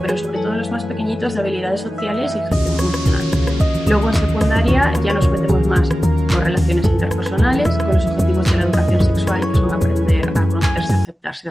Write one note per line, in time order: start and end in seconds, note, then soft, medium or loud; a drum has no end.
0.00 2.48 F#2 medium
0.00 2.48 E3 medium
0.00 0.31 F#3 medium
0.00 2.48 A3 medium
0.00 0.31 E4 medium
0.00 0.32 G#4 medium
0.00 0.32 A4 medium
0.00 0.33 B4 medium
0.00 2.48 B4 medium
0.00 0.11 C#5 loud
0.00 2.48 G#5 medium
0.08 0.36 G#4 medium
0.08 cross-stick medium
0.08 shaker medium
0.23 shaker medium
0.34 2.47 F#3 medium
0.34 2.47 E4 medium
0.34 1.94 A4 medium
0.34 2.48 A4 medium
0.34 2.48 G#5 medium
0.34 swell medium
0.38 2.49 C#5 medium
1.98 2.48 E5 loud
2.51 3.29 D#2 loud
2.51 2.96 D#3 medium
2.51 6.80 D#3 medium
2.51 6.80 F#3 medium
2.51 6.80 A#3 medium
2.51 11.05 C#4 medium
2.51 2.96 C#4 medium
2.51 2.96 F4 medium
2.51 2.97 F#4 medium
2.51 4.66 G#4 medium
2.51 2.97 G#4 medium
2.51 2.77 D#5 loud
2.51 6.80 F5 medium
2.51 kick loud
2.51 downlifter medium
2.51 low conga medium
2.51 shaker medium
2.66 high conga medium
2.66 shaker medium
2.79 3.56 C#5 loud
2.79 cross-stick medium
2.79 high conga medium
2.79 shaker medium
2.94 cross-stick loud
2.94 shaker medium
3.05 3.92 D#3 medium
3.05 3.93 C#4 medium
3.05 3.93 F4 medium
3.05 3.93 F#4 medium
3.05 3.94 A#4 medium
3.05 kick loud
3.05 low conga medium
3.05 shaker medium
3.20 high conga medium
3.20 shaker medium
3.33 3.79 C#2 medium
3.33 cross-stick medium
3.33 high conga medium
3.33 low conga medium
3.33 shaker medium
3.47 cross-stick loud
3.47 shaker medium
3.60 3.85 D#5 loud
3.60 kick loud
3.60 shaker medium
3.75 high conga medium
3.75 shaker medium
3.87 4.10 C#2 medium
3.87 4.37 D#5 loud
3.87 high conga medium
3.87 shaker loud
4.02 shaker soft
4.14 4.37 D#2 medium
4.14 kick loud
4.14 clap medium
4.14 shaker medium
4.29 high conga medium
4.29 shaker medium
4.41 4.54 C#2 medium
4.41 4.66 D#5 loud
4.41 cross-stick loud
4.41 open hi-hat medium
4.41 shaker medium
4.55 4.66 D#2 medium
4.55 shaker medium
4.67 5.45 D#2 loud
4.67 5.12 D#3 medium
4.67 5.12 C#4 medium
4.67 5.12 F4 medium
4.67 5.13 F#4 medium
4.67 6.82 A#4 medium
4.67 5.13 A#4 medium
4.67 5.07 C#5 loud
4.67 kick loud
4.67 low conga medium
4.67 shaker medium
4.82 high conga medium
4.82 shaker medium
4.95 cross-stick loud
4.95 high conga medium
4.95 shaker loud
5.10 5.51 C#5 loud
5.10 cross-stick loud
5.10 shaker medium
5.21 6.09 D#3 medium
5.21 6.09 C#4 medium
5.21 6.09 F4 medium
5.21 6.09 F#4 medium
5.21 6.10 A#4 medium
5.21 kick loud
5.21 low conga medium
5.21 shaker medium
5.37 high conga medium
5.37 shaker medium
5.49 5.95 C#2 medium
5.49 6.05 G#4 loud
5.49 high conga medium
5.49 low conga medium
5.49 shaker medium
5.63 shaker medium
5.76 kick loud
5.76 shaker medium
5.91 cross-stick loud
5.91 high conga medium
5.91 shaker medium
6.03 6.49 D#2 loud
6.03 6.57 A#4 medium
6.03 high conga medium
6.03 shaker medium
6.18 shaker soft
6.30 kick loud
6.30 clap medium
6.30 shaker medium
6.45 high conga medium
6.45 shaker medium
6.57 6.80 D#2 medium
6.57 open hi-hat medium
6.57 shaker medium
6.72 shaker medium
6.84 7.61 F#2 loud
6.84 7.28 F#3 medium
6.84 11.05 F#3 medium
6.84 11.05 A3 medium
6.84 11.05 E4 medium
6.84 7.28 E4 medium
6.84 7.67 A4 loud
6.84 7.29 A4 medium
6.84 11.05 B4 medium
6.84 7.29 B4 medium
6.84 11.05 G#5 medium
6.84 7.29 G#5 medium
6.84 kick loud
6.84 low conga medium
6.84 shaker medium
6.99 high conga medium
6.99 shaker medium
7.11 cross-stick medium
7.11 high conga medium
7.11 shaker medium
7.26 cross-stick loud
7.26 shaker medium
7.38 8.25 F#3 medium
7.38 8.25 E4 medium
7.38 8.25 G#4 medium
7.38 8.26 A4 medium
7.38 8.26 B4 medium
7.38 kick loud
7.38 low conga medium
7.38 shaker medium
7.53 high conga medium
7.53 shaker medium
7.65 8.11 E2 loud
7.65 8.73 E5 loud
7.65 cross-stick medium
7.65 high conga medium
7.65 low conga medium
7.65 shaker medium
7.80 cross-stick loud
7.80 shaker medium
7.92 kick loud
7.92 shaker medium
8.07 high conga medium
8.07 shaker medium
8.19 8.42 E2 loud
8.19 high conga medium
8.19 shaker loud
8.34 shaker soft
8.46 8.69 F#2 medium
8.46 kick loud
8.46 clap medium
8.46 shaker medium
8.61 high conga medium
8.61 shaker medium
8.73 8.86 E2 medium
8.73 9.30 D#5 loud
8.73 cross-stick medium
8.73 open hi-hat medium
8.73 shaker medium
8.88 8.99 F#2 medium
8.88 shaker medium
9.00 9.77 F#2 loud
9.00 9.44 F#3 medium
9.00 9.45 E4 medium
9.00 9.45 G#4 medium
9.00 9.45 A4 medium
9.00 9.45 B4 medium
9.00 kick loud
9.00 low conga medium
9.00 shaker medium
9.15 high conga medium
9.15 shaker medium
9.27 9.37 C#5 medium
9.27 cross-stick loud
9.27 high conga medium
9.27 shaker loud
9.36 9.45 A#4 medium
9.42 10.36 C#5 loud
9.42 cross-stick loud
9.42 shaker medium
9.54 10.41 F#3 medium
9.54 10.41 E4 medium
9.54 10.42 G#4 medium
9.54 10.42 A4 medium
9.54 10.42 B4 medium
9.54 kick loud
9.54 low conga medium
9.54 shaker medium
9.69 high conga medium
9.69 shaker medium
9.81 10.28 E2 medium
9.81 high conga medium
9.81 low conga medium
9.81 shaker loud
9.96 shaker medium
10.08 kick loud
10.08 shaker medium
10.23 cross-stick loud
10.23 high conga medium
10.23 shaker soft
10.35 10.82 F#2 medium
10.35 high conga medium
10.35 shaker loud
10.50 shaker soft
10.62 11.05 G#5 loud
10.62 kick loud
10.62 clap medium
10.62 shaker medium
10.77 high conga medium
10.77 shaker soft
10.89 11.05 F#2 medium
10.89 open hi-hat medium
10.89 shaker medium